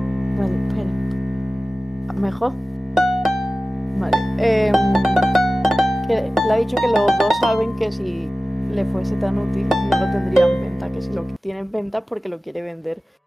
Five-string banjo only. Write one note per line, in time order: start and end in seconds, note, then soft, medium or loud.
0.00 1.27 C5 medium
2.97 3.23 F#5 medium
3.25 4.12 G5 medium
4.13 4.74 A5 medium
4.74 4.95 G5 medium
4.95 5.04 A5 medium
5.05 5.14 G5 medium
5.16 5.22 F#5 medium
5.22 5.32 G5 medium
5.35 5.62 F#5 medium
5.65 5.71 G5 medium
5.71 5.77 A5 medium
5.79 6.37 G5 medium
6.37 6.76 A5 medium
6.77 6.93 A#5 medium
6.96 7.07 A5 medium
7.08 7.18 G5 medium
7.20 7.30 A5 medium
7.30 7.41 A#5 medium
7.43 8.77 C6 medium
9.71 9.92 A5 medium
9.92 10.31 G5 medium
10.36 11.36 C5 medium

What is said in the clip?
Vale, espera. ¿Mejor? Vale. em, que le ha dicho que los dos saben que si le fuese tan útil, no lo tendría en venta. Que si lo tiene en venta es porque lo quiere vender.